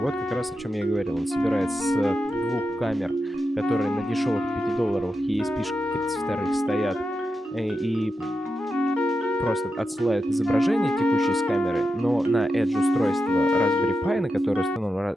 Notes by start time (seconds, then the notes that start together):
0.07 F#4
0.31 F#4
0.56 D#4
0.81 F4
1.07 C#4
1.31 C#4 F4
1.57 A#3
1.81 C#4 A#4
2.03 G#4
2.07 D#4
2.30 F4 A#4
2.58 F4
2.83 C#4
3.09 F4
3.34 C#4
3.60 C#4 F#4
3.85 A#3 G#4
3.98 F#4
4.11 C#4 F4
4.36 D#4
4.62 F4
4.88 F4
5.14 C#4
5.40 D#4 F#4
5.65 D#4 A#4
5.91 D#4
6.16 A#3 G#4
6.43 C#4
6.68 F4 F#4
6.93 F#4
7.19 F#4
7.45 D#4
7.70 F#4
7.95 D#4
8.20 D#4 F#4
8.45 A#3
8.60 G#4
8.71 C#4 F#4
8.96 F4 A#4
9.21 F#4 A#4
9.47 F#4
9.72 D#4
9.98 F4
10.23 C#4
10.47 C#4 F4
10.73 A#3 G#4
10.97 C#4 A#4
11.23 D#4
11.48 F4
11.74 F4
11.99 C#4
12.25 F4
12.50 C#4
12.74 C#4 F#4
13.01 A#3 G#4
13.27 C#4 A#4
13.53 D#4
13.78 F4
14.04 F4
14.30 C#4
14.53 F#4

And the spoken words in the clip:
Вот как раз о чем я и говорил. Он собирает с двух камер, которые на дешевых 5-долларовых ESP-шках 32 стоят, э, и просто отсылают изображение текущей с камеры, но на Edge устройство Raspberry Pi, на которое установлен